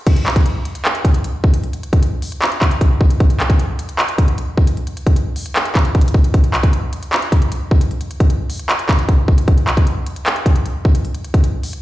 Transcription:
0.07 kick, closed hi-hat, crash
0.16 closed hi-hat
0.26 clap, closed hi-hat
0.36 kick, closed hi-hat
0.46 closed hi-hat
0.65 closed hi-hat
0.75 closed hi-hat
0.85 clap, closed hi-hat
0.95 closed hi-hat
1.05 kick, closed hi-hat
1.14 closed hi-hat
1.24 closed hi-hat
1.44 kick
1.54 closed hi-hat
1.64 closed hi-hat
1.73 closed hi-hat
1.83 closed hi-hat
1.93 kick, closed hi-hat
2.03 closed hi-hat
2.22 open hi-hat
2.32 closed hi-hat
2.42 clap, closed hi-hat
2.52 closed hi-hat
2.62 kick, clap, closed hi-hat
2.71 closed hi-hat
2.81 kick, closed hi-hat
3.01 kick
3.10 closed hi-hat
3.20 kick, closed hi-hat
3.30 closed hi-hat
3.40 clap, closed hi-hat
3.50 kick, closed hi-hat
3.59 closed hi-hat
3.79 closed hi-hat
3.89 closed hi-hat
3.99 clap, closed hi-hat
4.08 closed hi-hat
4.18 kick, closed hi-hat
4.28 closed hi-hat
4.38 closed hi-hat
4.58 kick
4.67 closed hi-hat
4.77 closed hi-hat
4.87 closed hi-hat
4.97 closed hi-hat
5.07 kick, closed hi-hat
5.16 closed hi-hat
5.36 open hi-hat
5.46 closed hi-hat
5.56 clap, closed hi-hat
5.65 closed hi-hat
5.75 kick, clap, closed hi-hat
5.85 closed hi-hat
5.95 kick, closed hi-hat
6.01 closed hi-hat
6.08 closed hi-hat
6.14 kick
6.24 closed hi-hat
6.34 kick, closed hi-hat
6.44 closed hi-hat
6.54 clap, closed hi-hat
6.63 kick, closed hi-hat
6.73 closed hi-hat
6.93 closed hi-hat
7.03 closed hi-hat
7.12 clap, closed hi-hat
7.22 closed hi-hat
7.32 kick, closed hi-hat
7.42 closed hi-hat
7.52 closed hi-hat
7.71 kick
7.81 closed hi-hat
7.91 closed hi-hat
8.01 closed hi-hat
8.11 closed hi-hat
8.20 kick, closed hi-hat
8.30 closed hi-hat
8.50 open hi-hat
8.59 closed hi-hat
8.69 clap, closed hi-hat
8.79 closed hi-hat
8.89 kick, clap, closed hi-hat
8.99 closed hi-hat
9.09 kick, closed hi-hat
9.28 kick
9.38 closed hi-hat
9.48 kick, closed hi-hat
9.58 closed hi-hat
9.67 clap, closed hi-hat
9.77 kick, closed hi-hat
9.87 closed hi-hat
10.06 closed hi-hat
10.16 closed hi-hat
10.26 clap, closed hi-hat
10.36 closed hi-hat
10.46 kick, closed hi-hat
10.56 closed hi-hat
10.66 closed hi-hat
10.85 kick
10.95 closed hi-hat
11.05 closed hi-hat
11.15 closed hi-hat
11.24 closed hi-hat
11.34 kick, closed hi-hat
11.44 closed hi-hat
11.63 open hi-hat
11.73 closed hi-hat

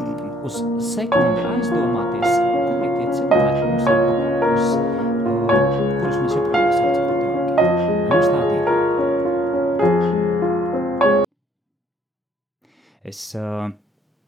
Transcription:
Already playing: A#1 A#3 D4 A#4
0.54 A#3
1.12 A#1 C#5
1.44 A#3
1.72 F4
1.98 A#4
2.22 F4 F5
2.53 C#4
2.81 F4
3.07 C#4
3.31 C#2 D#5
3.62 A#3
3.87 F4 C#5
4.17 C#4
4.42 A#3 A#4
4.72 C#3
4.99 A#3
5.26 F4
5.49 C#2 C#5
5.78 G#3
6.04 F4
6.31 G#4
6.54 F4 F5
6.84 C#4
7.09 F4
7.34 C#4
7.58 F2 D#5
7.88 G#3
8.11 F4 C#5
8.42 G#4
8.67 F4 A#4
8.98 C#4
9.25 F4
9.53 C#4
9.79 F2 G#4
10.11 G#3
10.42 F4
10.73 C4
11.01 G#3 C#5

